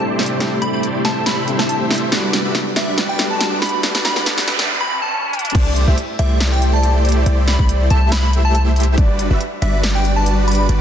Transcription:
Already playing: C3 G3 A3 C4 D4 E4 G4 C5 D5, riser
0.19 snare, closed hi-hat
0.23 closed hi-hat
0.26 closed hi-hat
0.39 G3 A3 C4 D4 E4 G4 C5 D5, snare, closed hi-hat
0.43 E4
0.62 B5, closed hi-hat
0.73 A3 E4 G4 C5 D5 B5
0.83 closed hi-hat
1.05 A3 E4 G4 C5 E5 A5, snare, closed hi-hat
1.26 B5, snare, closed hi-hat
1.46 G3 A3 C4 D4 E4, closed hi-hat
1.59 A5, snare
1.69 A5, closed hi-hat
1.91 snare, closed hi-hat
1.94 closed hi-hat
1.98 closed hi-hat
2.10 G2 G3 A3 B3 D4 F#4 B4 D5, snare, closed hi-hat
2.14 F#4
2.33 snare, closed hi-hat
2.45 G3 D4 F#4 B4 E5
2.55 snare, closed hi-hat
2.76 G3 D4 F#4 B4 D5 E5, snare, closed hi-hat
2.98 snare, closed hi-hat
3.09 G5
3.17 G3 A3 B3 D4 F#4, snare, closed hi-hat
3.31 A5
3.41 snare, closed hi-hat
3.62 B5, snare, closed hi-hat
3.66 closed hi-hat
3.69 closed hi-hat
3.81 G3 A3 B3 D4 F#4 B4 D5, snare, closed hi-hat, noise sweep
3.85 F#4
3.95 snare
4.05 B5, snare, closed hi-hat
4.16 G3 D4 F#4 B4 D5, snare
4.26 snare, closed hi-hat
4.38 snare
4.48 G3 D4 F#4 B4 E5, snare, closed hi-hat
4.59 snare
4.81 B5
5.02 A5
5.33 closed hi-hat
5.39 closed hi-hat
5.45 closed hi-hat
5.50 closed hi-hat
5.55 C2 A3 E4 G4 C5 D5, kick, closed hi-hat, crash
5.76 closed hi-hat
5.88 C2 A3 E4 G4 C5 E5
5.98 closed hi-hat
6.19 C2 A3 E4 G4 C5 D5 E5, closed hi-hat
6.40 snare, closed hi-hat
6.52 G5
6.62 closed hi-hat
6.73 A5
6.83 closed hi-hat
7.05 closed hi-hat
7.09 closed hi-hat
7.12 closed hi-hat
7.26 C2 A3 E4 G4 C5 D5, closed hi-hat
7.48 B5, snare, closed hi-hat
7.59 C2 A3 E4 G4 C5 D5 B5, kick
7.69 closed hi-hat
7.90 C2 A3 E4 G4 C5 E5 A5, closed hi-hat
8.12 B5, snare, closed hi-hat
8.33 closed hi-hat
8.45 A5
8.55 A5, closed hi-hat
8.76 closed hi-hat
8.80 closed hi-hat
8.83 closed hi-hat
8.98 G1 G3 D4 F#4 B4 D5, kick, closed hi-hat
9.19 closed hi-hat
9.30 G1 G3 D4 F#4 B4 E5
9.41 closed hi-hat
9.62 G1 G3 D4 F#4 B4 D5 E5, closed hi-hat
9.83 snare, closed hi-hat
9.95 G5
10.05 closed hi-hat
10.16 A5
10.26 closed hi-hat
10.48 B5, closed hi-hat
10.52 closed hi-hat
10.55 closed hi-hat
10.69 G1 G3 D4 F#4 B4 D5, closed hi-hat

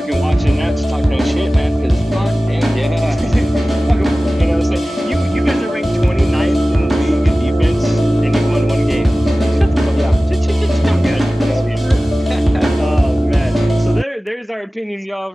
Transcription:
Already playing: D4 D5
0.12 F2 E5, open hi-hat
0.32 A1 F5, kick
0.47 D2 D4 F4 C5 E6, kick, open hi-hat
0.69 D5
0.83 E5, open hi-hat
1.04 F5, kick
1.19 C5, snare, open hi-hat, darbuka tek
1.40 D5
1.54 E5, kick, open hi-hat
1.76 F5
1.90 A1 C5, kick, open hi-hat
2.11 D5, snare
2.26 E5, open hi-hat
2.47 F5
2.61 C5, snare, open hi-hat, darbuka tek
2.83 D5, closed hi-hat
2.97 E5, open hi-hat
3.18 A1 F5, closed hi-hat
3.33 D2 C5, kick, open hi-hat
3.54 D5, snare
3.69 E5, snare, open hi-hat
3.90 F5, kick
4.04 C5, snare, open hi-hat, darbuka tek
4.25 D5, snare
4.40 E5, kick, open hi-hat
4.61 F5, closed hi-hat
4.75 C5, open hi-hat
4.97 D5, snare
5.12 F2 E5, open hi-hat
5.32 D2 F5
5.48 C5, snare, open hi-hat, darbuka tek
5.68 D5
5.83 A1 E5, open hi-hat
6.03 F5, kick
6.18 D2 A4 C5, kick, open hi-hat
6.40 D5
6.55 E5, open hi-hat
6.75 F5, kick
6.90 C5, snare, open hi-hat, darbuka tek
7.12 D5
7.26 E5, kick, open hi-hat
7.48 F5
7.62 A1 C5, kick, open hi-hat
7.83 D5, snare
7.97 E5, open hi-hat
8.19 F5
8.33 C5, snare, open hi-hat, darbuka tek
8.55 D5, closed hi-hat
8.69 E5, open hi-hat
8.90 A1 F5, closed hi-hat
9.05 D2 C5, kick, open hi-hat
9.26 D5, snare
9.41 E5, snare, open hi-hat
9.61 F5, kick
9.76 C5, snare, open hi-hat, darbuka tek
9.97 D5, snare
10.12 E5, kick, open hi-hat
10.33 F5, closed hi-hat
10.48 C5, open hi-hat
10.69 D5, snare
10.84 F2 E5, snare, open hi-hat
11.04 A1 F5, snare, open hi-hat
11.19 C5, snare, open hi-hat, darbuka tek
11.40 D5, snare, open hi-hat
11.55 E5
11.75 F5, open hi-hat
11.90 D2 D4 F4 C5 E6, kick, open hi-hat
12.11 D5
12.26 E5, open hi-hat
12.47 F5, kick
12.61 C5, snare, open hi-hat, darbuka tek
12.82 D5
12.97 E5, kick, open hi-hat
13.18 F5
13.33 A1 C5, kick, open hi-hat
13.54 D5, snare
13.70 E5, open hi-hat
13.90 F5

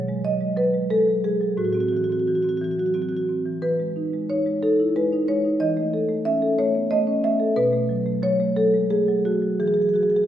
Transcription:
Already playing: B2 F#3 C#5
0.08 G#3
0.25 F#3 D#5
0.41 G#3
0.57 F#3 B4
0.74 G#3
0.90 G#3 A4
1.07 F#3
1.24 G#3 G#4
1.41 F#3
1.57 A2 F#4
1.65 F#4
1.73 C4 F#4
1.80 F#4
1.89 E3 F#4
1.97 F#4
2.04 F#4
2.10 C4 F#4
2.19 F#4
2.27 E3 F#4
2.35 F#4
2.43 C4 F#4
2.49 F#4
2.57 E3 F#4
2.64 F#4
2.71 F#4
2.78 F#3 F#4
2.86 F#4
2.94 C4 F#4
3.02 F#4
3.09 E3 F#4
3.17 F#4
3.29 C4
3.45 E3
3.62 E3 B4
3.80 G#3
3.96 D#4
4.13 G#3
4.30 D#4 C#5
4.46 G#3
4.62 D#4 A4
4.80 E4
4.96 G#3 B4
5.13 D#4
5.28 G#3 C#5
5.45 D#4
5.60 E3 D#5
5.77 A3
5.94 A4
6.09 A3
6.25 C#4 E5
6.42 A4
6.58 A3 C#5
6.75 B3
6.91 A3 D#5
7.07 C#4
7.24 A3 E5
7.40 A4
7.56 B2 B4
7.73 A3
7.89 F#3
8.06 A3
8.23 F#3 C#5
8.40 A3
8.57 F#3 A4
8.74 G#3
8.90 A3 G#4
9.08 F#3
9.25 A3 F#4
9.42 F#3
9.60 E3 G#4
9.67 G#4
9.74 F#3 G#4
9.82 G#4
9.89 G#4
9.94 F#4 G#4
10.03 G#4
10.10 F#3 G#4
10.16 G#4
10.24 G#4

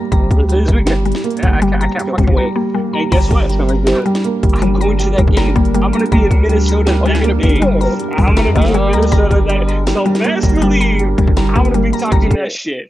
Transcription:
Already playing: G3 A#3 A#5
0.11 G1 G3 A#5, kick, closed hi-hat
0.31 D2 G3, kick, closed hi-hat
0.49 G3, closed hi-hat
0.68 G1, kick, closed hi-hat
0.86 G3, snare, closed hi-hat
1.05 G3, closed hi-hat
1.12 snare, closed hi-hat
1.18 closed hi-hat
1.24 A#3, closed hi-hat
1.30 closed hi-hat
1.37 closed hi-hat
1.43 G1 G3, kick, closed hi-hat
1.62 G3, closed hi-hat
1.80 G3 A#5, closed hi-hat
1.99 G3, closed hi-hat
2.18 G1 G3, kick, closed hi-hat
2.27 G1, kick
2.37 G3 A#5
2.56 G3 A#3
2.74 G3 A#3
2.93 G3 A#5
3.12 G1 G3 D4 A#4 A#5, kick, closed hi-hat, crash
3.30 G1 G3, kick, closed hi-hat
3.49 G3, closed hi-hat
3.69 closed hi-hat
3.87 G3, snare, closed hi-hat
4.05 G3, closed hi-hat
4.15 snare, closed hi-hat
4.24 A#3, closed hi-hat
4.43 G1 G3, kick, closed hi-hat
4.49 closed hi-hat
4.56 closed hi-hat
4.62 G3, closed hi-hat
4.80 G3 A#5, closed hi-hat
5.00 G3, closed hi-hat
5.18 F1 G3, kick, closed hi-hat
5.28 G1, kick
5.37 G3 A#5, snare, closed hi-hat
5.55 G1 G3 A#3, kick, closed hi-hat
5.65 closed hi-hat
5.74 G3 A#3, closed hi-hat
5.84 G#1
5.93 G3 A#5, closed hi-hat
5.99 closed hi-hat
6.06 closed hi-hat
6.12 G1 G3 A#5, kick, closed hi-hat
6.31 D2 G3, kick, closed hi-hat
6.49 G3, closed hi-hat
6.68 closed hi-hat
6.86 G3, snare, closed hi-hat
7.05 G3, closed hi-hat
7.15 snare, closed hi-hat
7.24 A#3, closed hi-hat
7.43 G1 G3, kick, closed hi-hat
7.49 closed hi-hat
7.56 closed hi-hat
7.62 G3, closed hi-hat
7.80 G3 A#5, closed hi-hat
7.99 G3, closed hi-hat
8.18 G1 G3, kick, open hi-hat
8.28 G1, kick
8.37 G3 A#5, snare, closed hi-hat
8.46 G2
8.56 G1 G3 A#3, kick, closed hi-hat
8.62 snare, closed hi-hat
8.68 closed hi-hat
8.74 G3 A#3, closed hi-hat
8.93 D2 G3 A#5, closed hi-hat, open hi-hat
9.02 closed hi-hat
9.11 G1 G3 D4 A#5, kick, closed hi-hat
9.30 G1 G3, kick, closed hi-hat
9.49 G3, closed hi-hat
9.69 closed hi-hat
9.87 G3, snare, closed hi-hat
10.05 G3, closed hi-hat
10.15 snare, closed hi-hat
10.24 A#3, closed hi-hat
10.43 G1 G3, kick, closed hi-hat
10.49 closed hi-hat
10.56 closed hi-hat
10.62 G3, closed hi-hat
10.80 G3 A#5, closed hi-hat
10.99 G3, closed hi-hat
11.18 F1 G3, kick, closed hi-hat
11.28 G1, kick
11.37 G3 A#5, snare, closed hi-hat
11.55 G1 G3 A#3, kick, closed hi-hat
11.65 closed hi-hat
11.74 G3 A#3, closed hi-hat
11.84 G#1
11.93 G3 A#5, closed hi-hat
11.99 closed hi-hat
12.06 closed hi-hat
12.12 G1 G3 A#4 A#5, kick, closed hi-hat
12.31 D2 G3, kick, closed hi-hat

